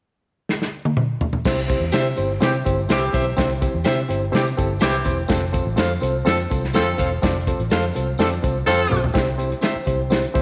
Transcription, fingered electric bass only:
1.46 1.74 C2 loud
1.80 1.90 E2 medium
1.94 2.13 C3 medium
2.18 2.37 G1 medium
2.42 2.61 C3 loud
2.67 2.85 G1 medium
2.89 3.09 C2 medium
3.14 3.33 B1 medium
3.38 3.66 C2 loud
3.74 3.84 E2 medium
3.87 4.05 C3 medium
4.09 4.29 G1 medium
4.33 4.53 C3 loud
4.59 4.78 G1 medium
4.82 5.01 C2 medium
5.05 5.25 E1 medium
5.30 5.58 F1 loud
5.65 5.75 A1 medium
5.77 5.97 F2 medium
6.02 6.21 C2 medium
6.26 6.45 F2 loud
6.52 6.77 C2 medium
6.75 6.94 F2 medium
6.99 7.18 E1 medium
7.24 7.52 F1 loud
7.59 7.69 A1 medium
7.72 7.90 F2 loud
7.97 8.15 C2 medium
8.19 8.38 F2 medium
8.44 8.62 C2 medium
8.67 8.86 F2 medium
8.91 9.10 B1 medium
9.15 9.53 C2 medium
9.76 muted fingered electric bass stroke soft
9.87 10.25 C2 medium
10.36 10.41 D2 medium

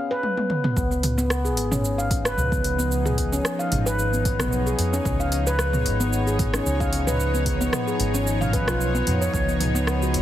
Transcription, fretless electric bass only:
0.77 1.57 C#2 medium
1.57 2.32 G#1 medium
2.38 3.39 C#2 loud
3.72 4.39 G#1 medium
4.40 4.73 B1 medium
4.79 4.98 F2 medium
5.06 5.87 C#2 medium
5.86 6.60 G#1 medium
6.66 7.67 C#2 loud
8.00 8.67 G#1 loud
8.68 9.01 B1 medium
9.07 9.27 F2 medium
9.34 10.16 C#2 medium
10.14 10.22 G#1 medium

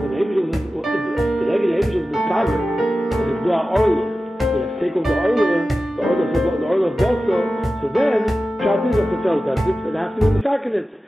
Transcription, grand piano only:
0.00 0.81 G3 soft
0.00 0.81 A#3 soft
0.00 0.81 D4 soft
0.84 1.16 D4 medium
0.84 1.18 D5 medium
1.17 2.11 A#3 medium
1.17 2.17 A#4 medium
2.14 2.41 A3 medium
2.14 2.40 A4 medium
2.41 2.51 A#4 medium
2.46 5.01 F3 soft
2.46 5.02 D4 soft
2.46 2.60 A4 medium
2.59 2.69 G4 medium
2.68 2.78 A4 medium
2.78 3.10 A#3 medium
2.78 3.12 A#4 medium
3.11 3.73 A3 medium
3.11 3.73 A4 medium
3.75 4.37 A3 medium
3.75 4.42 A4 medium
4.40 5.02 C4 medium
4.40 5.01 C5 medium
5.04 5.36 D4 medium
5.04 5.35 D5 medium
5.37 5.99 D4 medium
5.37 6.04 D5 medium
6.02 6.45 G3 soft
6.02 6.45 A#3 soft
6.02 6.11 C4 medium
6.02 6.46 D#4 medium
6.02 6.09 C5 medium
6.34 6.95 C4 medium
6.34 7.01 C5 medium
6.98 7.29 A#3 medium
6.98 7.32 A#4 medium
7.31 7.92 A3 medium
7.31 7.91 A4 medium
7.95 8.57 A3 medium
7.95 8.56 A4 medium
8.59 9.53 F3 soft
8.59 8.92 A3 soft
8.59 8.91 C4 medium
8.59 8.93 C5 medium
8.92 9.53 A3 soft
8.92 9.54 A4 medium
9.56 10.02 A3 soft
9.56 10.01 A4 medium
10.21 10.41 G3 soft
10.21 10.41 A#3 soft
10.21 10.41 D4 soft

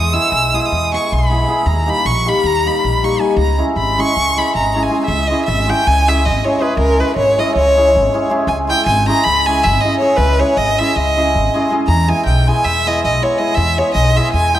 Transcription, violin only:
0.00 0.15 D#6 loud
0.14 0.56 E6 loud
0.55 0.61 D#6 medium
0.60 0.68 E6 medium
0.66 0.93 D#6 medium
0.94 1.15 C#6 medium
1.13 1.68 B5 medium
1.67 1.91 A#5 medium
1.89 2.07 B5 loud
2.06 2.30 C#6 medium
2.28 2.48 B5 medium
2.46 2.68 A#5 loud
2.67 3.06 B5 medium
3.04 3.21 C#6 medium
3.20 3.37 G#5 medium
3.39 3.58 A#5 medium
3.77 4.02 B5 medium
4.00 4.40 C#6 loud
4.38 4.55 B5 medium
4.56 4.84 A#5 medium
4.83 4.99 G#5 medium
5.05 5.29 E5 medium
5.28 5.45 D#5 loud
5.46 5.71 E5 medium
5.70 5.88 G5 loud
5.87 6.10 G#5 loud
6.09 6.27 E5 loud
6.25 6.46 D#5 medium
6.45 6.64 C#5 medium
6.62 6.77 B4 medium
6.78 7.01 A#4 loud
7.00 7.16 B4 medium
7.16 7.40 C#5 loud
7.39 7.54 D#5 loud
7.55 8.26 C#5 loud
8.48 8.58 G#5 medium
8.70 8.85 G5 loud
8.86 9.06 G#5 loud
9.08 9.25 A#5 loud
9.24 9.48 B5 loud
9.46 9.65 G#5 loud
9.63 9.82 E5 loud
9.81 9.98 D#5 loud
9.99 10.18 C#5 loud
10.16 10.41 B4 loud
10.39 10.59 C#5 medium
10.57 10.80 D#5 loud
10.79 10.98 E5 loud
10.96 11.71 D#5 loud
11.87 12.10 A#5 medium
12.09 12.25 G#5 loud
12.26 12.49 G5 medium
12.48 12.66 G#5 loud
12.65 12.89 E5 loud
12.87 13.04 D#5 loud
13.04 13.24 D#5 medium
13.23 13.40 C#5 medium
13.38 13.56 D#5 medium
13.55 13.80 E5 loud
13.78 13.93 C#5 loud
13.94 14.18 D#5 loud
14.17 14.32 E5 medium
14.32 14.57 G#5 loud
14.55 14.59 G5 loud

